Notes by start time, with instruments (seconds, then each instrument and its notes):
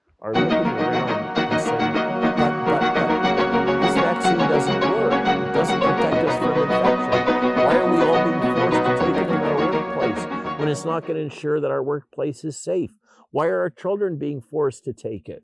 0.35 sub bass D#1, double bass section D#2, analog synth bass D#2, synth pluck D#3, cello section D#3, french horn section F#3 A#3, analog synth pad F#3 A#3 F#4 F#5, viola section A#3, violin section F#4 F#5, taiko
0.49 analog synth bass D#2, cello section D#3, viola section A#3, synth pluck D#4, violin section D#4 D#5
0.64 double bass section D#2, analog synth bass D#2, cello section D#3, synth pluck F#3, viola section A#3, violin section A#3 A#4
0.78 analog synth bass D#2, cello section D#3, viola section A#3, synth pluck D#4, violin section D#4 D#5
0.93 double bass section D#2, analog synth bass D#2, synth pluck D#3, cello section D#3, viola section A#3, violin section F#4 F#5
1.07 cello section D#3, analog synth bass D#3, synth pluck A#3, viola section A#3, violin section D#4 D#5
1.22 analog synth bass D#2
1.36 analog synth bass D#2, cello section D#3, synth pluck D#3, viola section A#3, violin section F#4 F#5
1.50 double bass section D#2, analog synth bass D#2, cello section D#3, synth pluck F#3, viola section A#3, violin section D#4 D#5
1.65 analog synth bass D#2, cello section D#3, viola section A#3, violin section A#3 A#4, synth pluck D#4
1.79 analog synth bass D#2, double bass section D#2, cello section D#3, synth pluck D#3, viola section A#3, violin section F#4 F#5
1.94 analog synth bass D#2, cello section D#3, viola section A#3, violin section D#4 D#5, synth pluck D#4
2.08 analog synth bass D#3, french horn section F#3 A#3
2.23 cello section D#3, analog synth bass D#3, viola section A#3, synth pluck A#3, violin section D#4 D#5
2.37 analog synth bass D#2, double bass section D#2, cello section D#3, synth pluck D#3, viola section A#3, violin section F#4 F#5
2.52 analog synth bass D#3
2.66 double bass section D#2, cello section D#3, analog synth bass D#3, viola section A#3, violin section A#3 A#4, synth pluck A#3
2.80 analog synth bass D#2, cello section D#3, synth pluck D#3, viola section A#3, violin section F#4 F#5
2.95 analog synth bass D#2, double bass section D#2, cello section D#3, synth pluck F#3, viola section A#3, violin section D#4 D#5
3.08 analog synth bass D#2, cello section D#3, viola section A#3, violin section A#3 A#4, synth pluck D#4
3.23 double bass section C#2, analog synth bass C#2, sub bass C#2, cello section C#3, synth pluck F#3, french horn section F#3 A#3, viola section A#3, violin section F#4 F#5
3.38 analog synth bass C#2, cello section C#3, viola section A#3, violin section C#4 C#5, synth pluck F#4
3.52 analog synth bass C#2, double bass section C#2, cello section C#3, viola section A#3, synth pluck A#3, violin section A#3 A#4
3.67 analog synth bass C#2, cello section C#3, viola section A#3, violin section C#4 C#5, synth pluck F#4
3.81 analog synth bass C#2, double bass section C#2, cello section C#3, synth pluck F#3, viola section A#3, violin section F#4 F#5
3.96 analog synth bass C#3, cello section C#3, viola section A#3, violin section C#4 C#5, synth pluck C#4
4.11 analog synth bass C#2
4.25 analog synth bass C#2, cello section C#3, synth pluck F#3, viola section A#3, violin section F#4 F#5
4.39 analog synth bass C#2, double bass section C#2, cello section C#3, synth pluck A#3, viola section A#3, violin section C#4 C#5
4.53 analog synth bass C#2, cello section C#3, viola section A#3, violin section A#3 A#4, synth pluck F#4
4.68 analog synth bass C#2, double bass section C#2, cello section C#3, synth pluck F#3, viola section A#3, violin section F#4 F#5
4.82 analog synth bass C#2, cello section C#3, viola section A#3, violin section C#4 C#5, synth pluck F#4
4.97 analog synth bass C#3, french horn section F#3 A#3
5.11 analog synth bass C#3, cello section C#3, viola section A#3, synth pluck C#4, violin section C#4 C#5
5.25 double bass section C#2, analog synth bass C#2, cello section C#3, synth pluck F#3, viola section A#3, violin section F#4 F#5
5.40 analog synth bass C#3
5.54 double bass section C#2, cello section C#3, analog synth bass C#3, viola section A#3, violin section A#3 A#4, synth pluck C#4
5.68 analog synth bass C#2, cello section C#3, synth pluck F#3, viola section A#3, violin section F#4 F#5
5.82 analog synth bass C#2, double bass section C#2, cello section C#3, synth pluck A#3, viola section A#3, violin section C#4 C#5
5.98 analog synth bass C#2, cello section C#3, viola section A#3, violin section A#3 A#4, synth pluck F#4
6.12 sub bass B1, double bass section B1, analog synth bass B2, cello section B2, analog synth pad F#3 B3 F#4 D#5, french horn section F#3 D#4, synth pluck B3, viola section B3, violin section F#4 D#5, taiko
6.27 cello section B2, analog synth bass B2, viola section B3, violin section D#4 B4, synth pluck B4
6.41 double bass section B1, analog synth bass B2, cello section B2, viola section B3, violin section B3 F#4, synth pluck D#4
6.55 cello section B2, analog synth bass B2, viola section B3, violin section D#4 B4, synth pluck B4
6.70 double bass section B1, cello section B2, analog synth bass B2, synth pluck B3, viola section B3, violin section F#4 D#5, taiko
6.84 cello section B2, analog synth bass B3, viola section B3, violin section D#4 B4, synth pluck F#4
6.99 analog synth bass B2
7.13 analog synth bass B2, cello section B2, synth pluck B3, viola section B3, violin section F#4 D#5, taiko
7.27 double bass section B1, analog synth bass B2, cello section B2, viola section B3, synth pluck D#4, violin section D#4 B4
7.41 analog synth bass B2, cello section B2, violin section B3 F#4, viola section B3, synth pluck B4
7.56 double bass section B1, analog synth bass B2, cello section B2, synth pluck B3, viola section B3, violin section F#4 D#5, taiko
7.71 cello section B2, analog synth bass B2, viola section B3, violin section D#4 B4, synth pluck B4
7.86 french horn section F#3 D#4, analog synth bass B3
8.00 cello section B2, analog synth bass B3, viola section B3, violin section D#4 B4, synth pluck F#4
8.14 double bass section B1, cello section B2, analog synth bass B2, synth pluck B3, viola section B3, violin section F#4 D#5
8.29 analog synth bass B3
8.43 double bass section B1, cello section B2, analog synth bass B3, violin section B3 F#4, viola section B3, synth pluck F#4
8.57 analog synth bass B2, cello section B2, synth pluck B3, viola section B3, violin section F#4 D#5
8.71 double bass section B1, analog synth bass B2, cello section B2, viola section B3, synth pluck D#4, violin section D#4 B4
8.86 analog synth bass B2, cello section B2, violin section B3 F#4, viola section B3, synth pluck B4
9.00 sub bass D#1, analog synth bass D#2, double bass section D#2, synth pluck D#3, cello section D#3, french horn section F#3 C#4, analog synth pad A#3 C#5, viola section A#3, violin section F#4 C#5, taiko
9.15 analog synth bass D#2, cello section D#3, viola section A#3, synth pluck C#4, violin section D#4 A#4
9.29 double bass section D#2, analog synth bass D#2, cello section D#3, synth pluck F#3, viola section A#3, violin section C#4 F#4
9.44 analog synth bass D#2, cello section D#3, viola section A#3, synth pluck C#4, violin section D#4 A#4
9.58 analog synth bass D#2, double bass section D#2, synth pluck D#3, cello section D#3, viola section A#3, violin section F#4 C#5, taiko
9.73 analog synth bass D#3, cello section D#3, synth pluck A#3, viola section A#3, violin section D#4 A#4
9.87 analog synth bass D#2
10.01 analog synth bass D#2, synth pluck D#3, cello section D#3, viola section A#3, violin section F#4 C#5, taiko
10.16 analog synth bass D#2, double bass section D#2, cello section D#3, synth pluck F#3, viola section A#3, violin section D#4 A#4
10.30 analog synth bass D#2, cello section D#3, viola section A#3, violin section C#4 F#4, synth pluck C#4
10.45 analog synth bass D#2, double bass section D#2, synth pluck D#3, cello section D#3, viola section A#3, violin section F#4 C#5, taiko
10.59 analog synth bass D#2, cello section D#3, viola section A#3, synth pluck C#4, violin section D#4 A#4
10.73 analog synth bass D#3, french horn section F#3 C#4
10.88 analog synth bass D#3, cello section D#3, synth pluck A#3, viola section A#3, violin section D#4 A#4
11.02 analog synth bass D#2, double bass section D#2, synth pluck D#3, cello section D#3, viola section A#3, violin section F#4 C#5
11.17 analog synth bass D#3, taiko high
11.31 double bass section D#2, analog synth bass D#3, cello section D#3, synth pluck A#3, viola section A#3, violin section C#4 F#4, taiko mid
11.46 analog synth bass D#2, synth pluck D#3, cello section D#3, viola section A#3, violin section F#4 C#5, taiko mid
11.60 double bass section D#2, analog synth bass D#2, cello section D#3, synth pluck F#3, viola section A#3, violin section D#4 A#4, taiko mid
11.74 analog synth bass D#2, cello section D#3, viola section A#3, violin section C#4 F#4, synth pluck C#4, taiko low